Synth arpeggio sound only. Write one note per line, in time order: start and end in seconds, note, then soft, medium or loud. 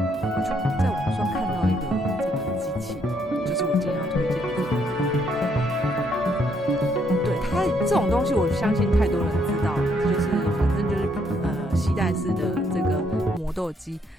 0.23 0.30 A2 medium
0.37 0.41 A2 medium
0.51 0.58 C#4 medium
0.65 0.69 C#3 medium
0.79 0.89 F#2 loud
1.07 1.14 A2 medium
1.21 1.25 A2 medium
1.35 1.42 C#4 medium
1.49 1.53 C#3 medium
1.63 1.73 F#2 loud
1.91 1.98 A2 medium
2.05 2.09 A2 medium
2.19 2.26 C#4 medium
2.33 2.37 C#3 medium
2.47 2.57 F#2 loud
2.75 2.82 A2 medium
2.89 2.93 A2 medium
3.04 3.13 B2 loud
3.31 3.38 D3 medium
3.45 3.49 D3 medium
3.59 3.66 F#4 medium
3.74 3.77 F#3 medium
3.88 3.97 B2 loud
4.15 4.22 D3 medium
4.29 4.33 D3 medium
4.44 4.50 F#4 medium
4.58 4.62 F#3 medium
4.71 4.81 B2 loud
5.00 5.06 D3 medium
5.14 5.18 D3 medium
5.28 5.34 F#4 medium
5.42 5.46 F#3 medium
5.56 5.66 B2 loud
5.84 5.90 D3 medium
5.98 6.02 D3 medium
6.12 6.18 F#4 medium
6.26 6.30 F#3 medium
6.40 6.50 B2 loud
6.68 6.74 D3 medium
6.82 6.86 D3 medium
6.96 7.02 F#4 medium
7.10 7.14 F#3 medium
7.24 7.34 B2 loud
7.52 7.59 F2 medium
7.66 7.70 F2 medium
7.80 7.87 G#3 medium
7.94 7.98 G#2 medium
8.08 8.18 C#2 loud
8.36 8.43 F2 medium
8.50 8.54 F2 medium
8.64 8.71 G#3 medium
8.79 8.82 G#2 medium
8.93 9.02 C#2 loud
9.21 9.27 F2 medium
9.35 9.38 F2 medium
9.49 9.55 G#3 medium
9.62 9.66 G#2 medium
9.76 9.86 C#2 loud
10.05 10.11 F2 medium
10.18 10.22 F2 medium
10.32 10.39 G#3 medium
10.46 10.50 G#2 medium
10.60 10.70 C#2 loud
10.89 10.95 F2 medium
11.03 11.06 F2 medium
11.16 11.23 G#3 medium
11.31 11.34 G#2 medium
11.44 11.54 C#2 loud
11.72 11.79 F2 medium
11.87 11.91 F2 medium
12.01 12.11 F#2 loud
12.29 12.35 A2 medium
12.42 12.46 A2 medium
12.57 12.63 C#4 medium
12.71 12.75 C#3 medium
12.85 12.95 F#2 loud
13.13 13.19 A2 medium
13.27 13.31 A2 medium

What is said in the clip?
我就在网上看到一个这个机器，就是我今天要推荐的这个呃，对他这种东西，我相信太多人知道，就是反正就是呃，吸带式的这个磨豆机，